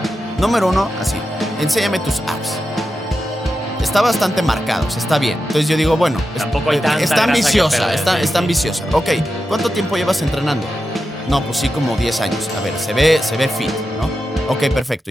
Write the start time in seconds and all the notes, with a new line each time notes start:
Already playing: A3 D#4 F4 C5 D#5 F5 A5 C6
0.04 D#3, snare, ride, tambourine
0.38 A2 C4, kick, ride
0.72 A3 D#4 F4 C5, kick, ride
1.07 A2 D#3, kick, ride
1.40 A3 D#4 F4 C5, snare, ride, tambourine
1.75 G2 D#3, ride
2.09 A2 D#3 A3 D#4 F4 C5 G5, kick, ride
2.42 A3 F4 C5, ride
2.46 D#4
2.77 D#3, snare, ride, tambourine
3.11 A2 C4, kick, ride
3.44 A3 D#4 F4 C5, kick, ride
3.79 A2 D#3, kick, ride
4.13 A2 A3 D#4 F4 C5, snare, ride, tambourine
4.48 A2 D#3, kick, ride
4.81 A#2 D3 F3 A#3 D4 A4 D5 F5, kick, ride
5.15 A3 A#3 D4 A4, ride
5.19 F3
5.50 F3, snare, ride, tambourine
5.84 A#2 D4, kick, ride
6.17 F3 A3 A#3 D4 A4, kick, ride
6.52 A#2 F3, kick, ride
6.86 F3 A3 A#3 D4 A4, snare, ride, tambourine
7.21 F2 F3, ride
7.53 G2 D3 F3 A#3 G4, kick, ride
7.58 D4 A#4
7.89 A#3, ride
8.23 F3, snare, ride, tambourine
8.57 G2 D4, kick, ride
8.90 F3 A#3 D4, kick, ride
8.94 A#4
9.25 G2 F3, ride
9.58 G2 F3 A#3 D4, snare, ride, tambourine
9.62 A#4
9.93 G2 F3, ride
10.27 A2 D#3 A3 D#4 F4 A4 C5 D#5 C6, kick, ride
10.61 A3 F4 C5, ride
10.65 D#4
10.95 D#3, snare, ride, tambourine
11.30 A2 C4, kick, ride
11.63 A3 D#4 F4 C5, kick, ride
11.98 A2 D#3, kick, ride
12.30 G3 A3 D#4 F4 C5, snare, ride, tambourine
12.49 A3
12.66 G2 D#3, ride
12.99 A2 D#3 A3 D#4 F4 C5, kick, ride
13.33 A3 D#4 F4 C5, ride
13.68 D#3, snare, ride, tambourine
14.02 A2 C4, kick, ride
14.35 A3 D#4 F4 C5, kick, ride
14.71 A2 D#3, kick, ride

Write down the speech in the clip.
número uno, así, enséñame tus apps. Está bastante marcados, está bien. Entonces yo digo, bueno, Tampoco hay eh, tanta está ambiciosa, está, está ambiciosa. Ok, ¿cuánto tiempo llevas entrenando? No, pues sí, como 10 años. A ver, se ve, se ve fit, ¿no? Ok, perfecto.